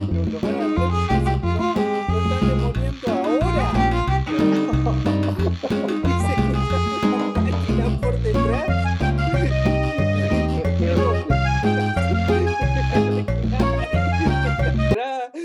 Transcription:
0.11 fingered electric bass F2, high conga, long guiro
0.27 high conga
0.43 nylon-string guitar G#3 C4 F4, cello C#4, high conga, short guiro
0.59 cello D#4, short guiro
0.76 fingered electric bass F2, cello F4, high conga, long guiro
0.92 cello G#4
1.09 fingered electric bass C2, nylon-string guitar G#3 C4 F4, cello G4, high conga, short guiro
1.26 cello G4, short guiro
1.43 fingered electric bass F2, cello F4, high conga, long guiro
1.59 cello F4, high conga
1.75 nylon-string guitar G#3 C4 G#4, cello G4, high conga, short guiro
1.93 short guiro
2.08 fingered electric bass F2, cello G#4, high conga, long guiro
2.25 high conga
2.41 fingered electric bass C2, nylon-string guitar G#3 C4 F4, high conga, short guiro
2.59 short guiro
2.74 fingered electric bass A#1, high conga, high timbale, long guiro
3.07 nylon-string guitar A#3 C#4 F4, cello C#4, high conga, high timbale, short guiro
3.24 cello D#4, high timbale, short guiro
3.41 fingered electric bass A#1, cello F4, high conga, high timbale, long guiro
3.57 high conga
3.61 cello G#4
3.73 fingered electric bass A#1, nylon-string guitar A#3 C#4 F4, high conga, high timbale, low timbale, short guiro
3.77 cello G4
3.91 cello F4, high timbale, short guiro
4.06 fingered electric bass C2, cello G4, high conga, high timbale, long guiro
4.26 cello D#4
4.39 nylon-string guitar G3 C4 D#4, high conga, high timbale, short guiro
4.57 high timbale, short guiro
4.72 fingered electric bass C2, high conga, high timbale, long guiro
5.05 fingered electric bass G2, nylon-string guitar G3 C4 D#4, high conga, high timbale, short guiro
5.23 high timbale, short guiro
5.38 fingered electric bass F2, high conga, high timbale, long guiro
5.70 nylon-string guitar G#3 C4 F4, cello C#4, high conga, high timbale, short guiro
5.88 cello D#4, high timbale, short guiro
6.04 fingered electric bass F2, cello F4, high conga, high timbale, long guiro
6.20 cello G4, high conga
6.37 fingered electric bass C2, nylon-string guitar G#3 C4 F4, high conga, high timbale, short guiro
6.54 cello G#4, high timbale, short guiro
6.70 fingered electric bass F2, high conga, high timbale, long guiro
6.86 high conga
7.03 nylon-string guitar G#3 C4 D#4, high conga, high timbale, short guiro
7.19 high timbale, short guiro
7.35 fingered electric bass F2, high conga, low timbale, long guiro
7.52 high timbale
7.68 fingered electric bass C2, nylon-string guitar G#3 C4 F4, high conga, low timbale, short guiro
7.85 low timbale, short guiro
8.02 fingered electric bass A#1, cowbell, high conga, long guiro
8.34 nylon-string guitar A#3 C#4 F4, accordion C#5, high conga, short guiro
8.52 accordion D#5, short guiro
8.68 fingered electric bass F2, accordion F5, cowbell, high conga, low conga, long guiro
8.85 accordion G#5
9.00 fingered electric bass C#2, nylon-string guitar A#3 C#4 F4, accordion G5, high conga, low timbale, short guiro
9.18 accordion F5, short guiro
9.33 fingered electric bass C2, accordion G5, cowbell, high conga, low conga, long guiro
9.51 accordion D#5
9.65 nylon-string guitar C4 D#4 G4, high conga, short guiro
9.83 short guiro
9.98 fingered electric bass G2, cowbell, high conga, low conga, long guiro
10.30 fingered electric bass D#2, nylon-string guitar C4 D#4 G4, high conga, short guiro
10.49 short guiro
10.64 fingered electric bass F2, cowbell, high conga, long guiro
10.80 high conga
10.96 nylon-string guitar C4 F4 G#4, accordion C#5, high conga, short guiro
11.13 accordion D#5, short guiro
11.30 fingered electric bass C2, accordion F5, cowbell, high conga, low conga, long guiro
11.45 accordion G#5
11.62 fingered electric bass G#2, nylon-string guitar C4 F4 G#4, accordion G5, high conga, low timbale, short guiro
11.80 short guiro
11.96 fingered electric bass F2, accordion F5, cowbell, high conga, long guiro
12.12 accordion F5, high conga
12.27 nylon-string guitar C4 F4 G#4, accordion G5, high conga, short guiro
12.46 accordion G#5, short guiro
12.62 fingered electric bass C2, cowbell, high conga, low conga, long guiro
12.94 fingered electric bass G#2, nylon-string guitar C4 F4 G#4, high conga, low conga, low timbale, short guiro
13.11 short guiro
13.27 fingered electric bass A#1, cowbell, high conga, long guiro
13.43 high conga
13.59 nylon-string guitar C#4 F4 A#4, accordion C#5, high conga, short guiro
13.77 accordion D#5, short guiro
13.93 fingered electric bass F2, accordion F5, cowbell, high conga, low conga, long guiro
14.12 accordion G#5
14.25 fingered electric bass C#2, nylon-string guitar C#4 F4 A#4, accordion G5, high conga, low timbale, short guiro
14.43 accordion F5, short guiro
14.58 fingered electric bass C2, cowbell, high conga, low conga, long guiro
14.62 accordion G5
14.74 accordion D#5, high conga
14.91 nylon-string guitar D#4 G4 C5, high conga, short guiro

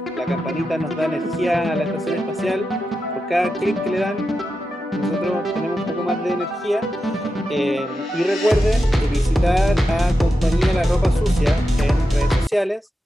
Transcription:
Already playing: synth texture B3 B4
0.06 acid bass F4
0.17 acid bass E4
0.27 acid bass F3
0.38 acid bass E3
0.48 acid bass F4
0.59 acid bass E3
0.80 acid bass E3
0.91 acid bass F4
1.01 acid bass E4
1.22 acid bass E3
1.33 acid bass E3
1.44 acid bass B3
1.54 acid bass E3
1.65 acid bass G#3
1.75 acid bass G3, analog synth lead D5
1.86 acid bass G3, analog synth lead G4
1.96 analog synth lead G4
2.07 acid bass G4, analog synth lead E5
2.17 acid bass A3, analog synth lead G4
2.28 analog synth lead G4
2.39 acid bass G3, analog synth lead D5
2.49 acid bass B3, analog synth lead G4
2.60 analog synth lead G4
2.70 acid bass A3, analog synth lead F#5
2.81 analog synth lead G4
2.91 acid bass A3, analog synth lead G4
3.02 analog synth lead E5
3.13 analog synth lead G4
3.23 analog synth lead G4
3.34 analog synth lead G4
3.44 acid bass A3, analog synth lead D5
3.55 analog synth lead D4, acid bass G4
3.65 acid bass A3, analog synth lead D4
3.76 acid bass G3, analog synth lead D5
3.86 acid bass A3, analog synth lead D4
3.97 acid bass G3, analog synth lead D4
4.08 analog synth lead D5
4.18 acid bass G3, analog synth lead D4
4.29 acid bass A3, analog synth lead D4
4.39 acid bass G4, analog synth lead E5
4.50 analog synth lead D4
4.60 analog synth lead D4
4.71 analog synth lead D5
4.82 analog synth lead D4
4.92 acid bass G3, analog synth lead D4
5.03 acid bass G3, analog synth lead D4
5.13 acid bass G3, analog synth lead D5
5.24 acid bass G3, analog synth lead G4
5.34 analog synth lead G4
5.45 acid bass G4, analog synth lead E5
5.56 acid bass A3, analog synth lead G4
5.66 analog synth lead G4
5.77 acid bass G3, analog synth lead D5
5.87 acid bass B3, analog synth lead G4
5.98 analog synth lead G4
6.08 acid bass A3, analog synth lead F#5
6.19 analog synth lead G4
6.29 acid bass A3, analog synth lead G4
6.40 analog synth lead E5
6.51 analog synth lead G4
6.61 analog synth lead G4
6.72 analog synth lead G4
6.82 acid bass A3, analog synth lead B4
6.93 analog synth lead D4, acid bass G4
7.03 acid bass A3, analog synth lead D4
7.14 acid bass G3, analog synth lead D5
7.25 acid bass A3, analog synth lead D4
7.35 acid bass G3, analog synth lead D4
7.46 analog synth lead D5
7.56 acid bass G3, analog synth lead D4
7.67 analog synth lead D4, reverse cymbal
7.77 analog synth lead E5
7.88 analog synth lead D4
7.99 analog synth lead D4
8.09 analog synth lead F#5
8.20 analog synth lead D4
8.30 analog synth lead D4
8.41 analog synth lead D4
8.51 synth texture E3 E4, acid bass E3, analog synth lead G#4, kick, closed hi-hat, crash, impact
8.62 analog synth bass E1, analog synth lead B3, closed hi-hat
8.72 analog synth bass E1, analog synth lead B3, open hi-hat
8.83 analog synth bass E1, analog synth lead A4, closed hi-hat
8.94 analog synth lead B3, acid bass E4, kick, clap, closed hi-hat
9.04 analog synth bass E1, analog synth lead B3, closed hi-hat
9.15 analog synth bass E1, analog synth lead G#4, open hi-hat
9.25 analog synth bass E1, analog synth lead B3, closed hi-hat
9.36 acid bass E3, analog synth lead B3, kick, closed hi-hat
9.46 analog synth bass E1, acid bass E3, analog synth lead B4, closed hi-hat
9.57 analog synth bass E1, analog synth lead B3, open hi-hat
9.67 analog synth bass E1, acid bass E3, analog synth lead B3, closed hi-hat
9.78 analog synth lead A4, kick, clap, closed hi-hat
9.89 analog synth bass E1, acid bass G#3, analog synth lead B3, closed hi-hat
9.99 analog synth bass E1, acid bass E3, analog synth lead B3, open hi-hat
10.10 analog synth bass E1, acid bass E3, analog synth lead B3, closed hi-hat
10.20 analog synth lead A4, kick, closed hi-hat
10.31 analog synth bass E1, analog synth lead B3, closed hi-hat
10.41 analog synth bass E1, acid bass F3, analog synth lead B3, open hi-hat
10.52 analog synth bass E1, acid bass E3, analog synth lead B4, closed hi-hat
10.63 acid bass E3, analog synth lead B3, kick, clap, closed hi-hat
10.73 analog synth bass E1, acid bass G#3, analog synth lead B3, closed hi-hat
10.84 analog synth bass E1, acid bass E3, analog synth lead A4, open hi-hat
10.94 analog synth bass E1, analog synth lead B3, closed hi-hat
11.05 analog synth lead B3, kick, closed hi-hat
11.15 analog synth bass E1, acid bass D3, analog synth lead B4, closed hi-hat
11.26 analog synth bass E1, acid bass F3, analog synth lead B3, open hi-hat
11.36 analog synth bass E1, acid bass E3, analog synth lead B3, closed hi-hat
11.47 analog synth lead B4, kick, clap, closed hi-hat
11.58 analog synth bass E1, acid bass G#3, analog synth lead B3, closed hi-hat
11.68 analog synth bass E1, analog synth lead B3, open hi-hat
11.79 analog synth bass E1, acid bass G#3, analog synth lead B3, closed hi-hat, zap
11.89 acid bass E3, analog synth lead B4, kick, closed hi-hat
12.00 analog synth bass E1, analog synth lead E4, closed hi-hat
12.10 analog synth bass E1, analog synth lead E4, open hi-hat
12.21 analog synth bass E1, analog synth lead B4, closed hi-hat
12.32 acid bass E4, analog synth lead E4, kick, clap, closed hi-hat
12.42 analog synth bass E1, analog synth lead E4, closed hi-hat

